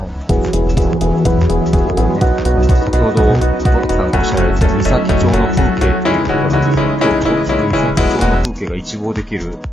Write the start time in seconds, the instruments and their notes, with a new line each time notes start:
0.29 analog synth bass E1, string machine E3 B3 F#4 G#4, kora F#3, grand piano B3 E4 G#4, kick, closed hi-hat
0.41 kora E4
0.53 analog synth bass E1, grand piano B3 E4 G#4, kora F#4, closed hi-hat
0.65 analog synth bass E1, kora E5
0.77 analog synth bass E1, grand piano B3 E4 G#4, kora F#4, kick, closed hi-hat
0.89 kora G#4
1.01 analog synth bass E1, grand piano B3 E4 G#4, kora E5, closed hi-hat
1.13 kora E5
1.25 analog synth bass E1, kora F#3, grand piano B3 E4 B4, kick, closed hi-hat
1.37 analog synth bass E2, kora E4
1.49 analog synth bass E1, grand piano B3 E4 G#4, kora F#4, closed hi-hat
1.61 kora E5
1.73 analog synth bass E1, grand piano B3 E4 G#4, kora F#4, kick, closed hi-hat
1.85 kora G#4
1.97 analog synth bass A1, kora F#3, grand piano B3 E4 G#4, closed hi-hat
2.09 kora G#3
2.21 analog synth bass B1, kora F#3, grand piano B3 D#4 F#4, string machine D#4, kick, closed hi-hat
2.33 kora D#4
2.45 analog synth bass B1, grand piano B3 D#4 F#4, kora F#4, closed hi-hat
2.57 analog synth bass B1, kora D#5
2.69 analog synth bass B1, grand piano B3 D#4 F#4, kora F#4, kick, closed hi-hat
2.81 kora B4
2.93 analog synth bass B1, grand piano B3 D#4 F#4, kora D#5, closed hi-hat
3.05 kora D#5
3.17 analog synth bass B1, kora F#3, grand piano B3 D#4 F#4, kick, closed hi-hat
3.29 analog synth bass B2, kora D#4
3.41 analog synth bass B1, grand piano B3 D#4 F#4, kora F#4, closed hi-hat
3.53 kora D#5
3.65 analog synth bass B1, grand piano B3 D#4 F#4, kora F#4, kick, closed hi-hat
3.77 kora B4
3.89 analog synth bass E1, kora F#3, grand piano B3 D#4 F#4, closed hi-hat
4.01 kora B3
4.13 analog synth bass F#1, string machine F#3 C#4 E4 A4, kora F#3, grand piano A3 C#4 F#4, kick, closed hi-hat
4.25 kora E4
4.37 analog synth bass F#1, grand piano A3 C#4 F#4, kora F#4, closed hi-hat
4.49 analog synth bass F#1, kora E5
4.61 analog synth bass F#1, grand piano A3 C#4 A4, kora F#4, kick, closed hi-hat
4.73 kora A4
4.85 analog synth bass F#1, grand piano A3 C#4 D#4, kora E5, closed hi-hat
4.97 kora E5
5.09 analog synth bass F#1, kora F#3, grand piano A3 C#4 D#4, kick, closed hi-hat
5.21 analog synth bass F#2, kora E4
5.33 analog synth bass F#1, grand piano A3 C#4 F#4, kora F#4, closed hi-hat
5.45 kora E5
5.57 analog synth bass F#1, grand piano A3 C#4 F#4, kora F#4, kick, closed hi-hat
5.69 kora A4
5.81 analog synth bass B1, kora F#3, grand piano A3 C#4 F#4, closed hi-hat
5.93 kora A3
6.05 string machine C#3 C#4 D#4 E4, kora E3, grand piano G#3 C#4 E4
6.17 kora D#4
6.29 grand piano G#3 C#4 F#4, kora E4
6.41 kora D#5
6.53 grand piano G#3 C#4 F#4, kora E4
6.65 kora C#5
6.77 grand piano G#3 C#4 E4, kora D#5
6.89 kora D#5
7.01 kora E3, grand piano G#3 C#4 E4
7.13 kora D#4
7.25 grand piano G#3 C#4 E4, kora E4
7.37 kora D#5
7.49 grand piano G#3 C#4 E4, kora E4
7.61 kora C#5
7.73 kora E3, grand piano G#3 C#4 E4
7.85 kora C#4
7.97 analog synth bass E1, kora F#3, grand piano G#3 B3 E4, kick, closed hi-hat, crash
8.09 kora E4
8.21 analog synth bass E1, grand piano G#3 B3 F#4, kora F#4, closed hi-hat
8.33 analog synth bass E1, kora E5